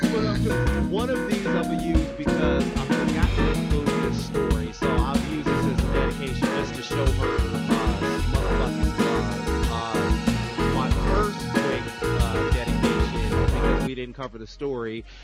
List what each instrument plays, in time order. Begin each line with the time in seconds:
0.01 reed electric piano F3 G#3 B3 D#4, muted clean electric guitar stroke, snare, closed hi-hat
0.18 upright bass B1, muted clean electric guitar stroke
0.35 upright bass A#1, open hi-hat
0.50 upright bass B1, clean electric guitar D#4 F4 B4, closed hi-hat
0.66 upright bass C#2, clean electric guitar D#4 F4 B4, kick, closed hi-hat
0.81 reed electric piano F3 G#3 B3 D#4, muted clean electric guitar stroke, closed hi-hat
0.97 upright bass F2, muted clean electric guitar stroke, closed hi-hat
1.14 clean electric guitar D#4 F4 B4, closed hi-hat
1.29 muted clean electric guitar stroke, snare, closed hi-hat
1.46 reed electric piano F3 G#3 B3 D#4, clean electric guitar D#4 F4 B4
1.62 reed electric piano F5, muted clean electric guitar stroke, muted upright bass stroke, closed hi-hat
1.78 upright bass C#2, muted clean electric guitar stroke, closed hi-hat
1.94 upright bass C#3, reed electric piano C#5, muted clean electric guitar stroke, kick, snare
2.10 muted clean electric guitar stroke
2.26 upright bass C#3, reed electric piano F3 G#3 B3 F4 C#5, clean electric guitar D#4 F4 B4, snare
2.41 upright bass C#2, clean electric guitar D#4 F4 B4, reed electric piano B4
2.59 reed electric piano G#4, snare
2.73 upright bass C#3, muted clean electric guitar stroke, snare
2.90 reed electric piano F3 G#3 B3 D#4 A#4, clean electric guitar D#4 F4 B4, snare
3.06 upright bass F1, muted clean electric guitar stroke, snare
3.22 upright bass F#1, string machine A#4 F#5 G#5 E6, muted clean electric guitar stroke, kick, crash
3.38 reed electric piano E3 G#3 A#3 C#4, clean electric guitar E4 G#4 A#4, closed hi-hat
3.54 reed electric piano E3 G#3 A#3 E4, muted clean electric guitar stroke, closed hi-hat
3.70 upright bass G#1, muted clean electric guitar stroke, kick, closed hi-hat
3.86 reed electric piano E3 G#3 A#3 C#4, clean electric guitar E4 G#4 A#4, muted upright bass stroke, snare, closed hi-hat
4.03 upright bass A#1, closed hi-hat
4.18 muted clean electric guitar stroke, closed hi-hat
4.34 upright bass C#2, clean electric guitar E4 G#4 A#4, closed hi-hat
4.51 upright bass E2, kick, closed hi-hat
4.66 muted clean electric guitar stroke
4.82 upright bass F#2, reed electric piano E3 G#3 A#3 C#4, clean electric guitar E4 G#4 A#4, closed hi-hat
4.98 muted clean electric guitar stroke, kick, closed hi-hat
5.14 upright bass C#2, snare, closed hi-hat
5.30 muted clean electric guitar stroke, closed hi-hat
5.46 upright bass E1, reed electric piano E3 G#3 A#3 C#4, clean electric guitar E4 G#4 A#4, open hi-hat
5.62 reed electric piano E3 G#3 A#3 C#4, muted clean electric guitar stroke, closed hi-hat
5.78 upright bass F#1, muted clean electric guitar stroke, kick, closed hi-hat
5.94 clean electric guitar E4 G#4 A#4, closed hi-hat
6.11 muted clean electric guitar stroke, closed hi-hat
6.27 upright bass E1, muted clean electric guitar stroke, closed hi-hat
6.42 clean electric guitar E4 G#4 C#5, muted upright bass stroke, snare, closed hi-hat
6.59 upright bass G#1, closed hi-hat
6.75 muted clean electric guitar stroke, closed hi-hat
6.91 upright bass A#1, clean electric guitar E4 G#4 A#4, closed hi-hat
7.06 upright bass F#1, muted clean electric guitar stroke, kick, closed hi-hat
7.22 clean electric guitar E4 G#4 A#4, closed hi-hat
7.38 upright bass F#2, muted clean electric guitar stroke, kick, closed hi-hat
7.53 reed electric piano E3 G#3 A#3 C#4, muted clean electric guitar stroke, closed hi-hat
7.70 clean electric guitar E4 G#4 A#4, muted upright bass stroke, snare, closed hi-hat
7.86 upright bass F#2, muted clean electric guitar stroke, kick, snare, closed hi-hat
8.01 clean electric guitar E4 G#4 C#5, open hi-hat
8.18 upright bass E1, muted clean electric guitar stroke, closed hi-hat
8.34 upright bass F#1, muted clean electric guitar stroke, kick, closed hi-hat
8.49 reed electric piano E3 G#3 A#3 E4, clean electric guitar E4 G#4 A#4, closed hi-hat
8.66 reed electric piano E3 G#3 A#3 D#4, muted clean electric guitar stroke, closed hi-hat
8.82 upright bass G#1, muted clean electric guitar stroke, kick, closed hi-hat
8.98 reed electric piano E3 G#3 A#3 C#4, clean electric guitar E4 G#4 A#4, muted upright bass stroke, snare, closed hi-hat
9.14 upright bass A#1, closed hi-hat
9.30 muted clean electric guitar stroke, closed hi-hat
9.46 upright bass C#2, clean electric guitar E4 G#4 A#4, closed hi-hat
9.63 upright bass E2, kick, closed hi-hat
9.78 muted clean electric guitar stroke
9.94 upright bass F#2, reed electric piano E3 G#3 A#3 C#4, clean electric guitar E4 G#4 A#4, closed hi-hat
10.10 muted clean electric guitar stroke, kick, closed hi-hat
10.27 upright bass A#1, snare, closed hi-hat
10.42 muted clean electric guitar stroke, snare, closed hi-hat
10.58 upright bass E1, reed electric piano E3 G#3 A#3 C#4, clean electric guitar E4 G#4 A#4, open hi-hat
10.74 reed electric piano E3 G#3 A#3 C#4, muted clean electric guitar stroke, closed hi-hat
10.91 upright bass F#1, muted clean electric guitar stroke, kick, closed hi-hat
11.06 clean electric guitar E4 G#4 A#4, closed hi-hat
11.22 muted clean electric guitar stroke, closed hi-hat
11.38 upright bass E1, muted clean electric guitar stroke, closed hi-hat
11.54 clean electric guitar E4 G#4 C#5, muted upright bass stroke, snare, closed hi-hat
11.72 upright bass G#1, closed hi-hat
11.87 muted clean electric guitar stroke, closed hi-hat
12.02 upright bass A#1, clean electric guitar E4 G#4 A#4, closed hi-hat
12.19 upright bass F#2, muted clean electric guitar stroke, kick, closed hi-hat
12.34 upright bass G#1, clean electric guitar E4 G#4 A#4, closed hi-hat
12.50 muted clean electric guitar stroke, kick, closed hi-hat
12.66 upright bass G#1, reed electric piano E3 G#3 A#3 C#4, muted clean electric guitar stroke, closed hi-hat
12.83 upright bass C#2, clean electric guitar E4 G#4 A#4, snare, closed hi-hat
13.00 kick, snare, closed hi-hat
13.15 upright bass F#1, muted clean electric guitar stroke, open hi-hat
13.31 upright bass E1, clean electric guitar E4 G#4 A#4, closed hi-hat
13.47 upright bass F#1, string machine D#6, muted clean electric guitar stroke, kick, closed hi-hat
13.63 reed electric piano E3 G#3 A#3 C#4, clean electric guitar E4 G#4 A#4, closed hi-hat
13.79 reed electric piano E3 G#3 A#3 C#4, muted clean electric guitar stroke, closed hi-hat